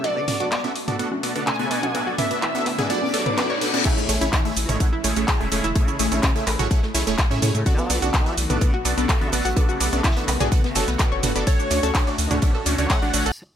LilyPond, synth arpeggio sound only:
\new Staff \with { instrumentName = "Synth arpeggio sound" } { \time 4/4 \key a \major \tempo 4 = 126 fis'16 b16 b16 fis'16 b16 b16 r16 b16 b16 fis'16 b16 b16 a'16 b16 b16 fis'16 | b16 fis'16 b16 b16 e'16 b16 b16 gis'16 b16 b16 a'16 b16 b16 cis''16 b16 b16 | e'16 a16 a16 e'16 a16 a16 r16 a16 a16 e'16 a16 a16 gis'16 a16 a16 e'16 | a16 e'16 a16 a16 cis'16 a16 a16 fis'16 a16 a16 e'16 a16 a16 cis'16 a16 a16 |
fis'16 b16 b16 fis'16 b16 b16 r16 b16 b16 fis'16 b16 b16 a'16 b16 b16 fis'16 | b16 fis'16 b16 b16 e'16 b16 b16 gis'16 b16 b16 a'16 b16 b16 cis''16 b16 b16 | a'16 d'16 d'16 a'16 d'16 d'16 r16 d'16 d'16 a'16 d'16 d'16 cis''16 d'16 d'16 a'16 | }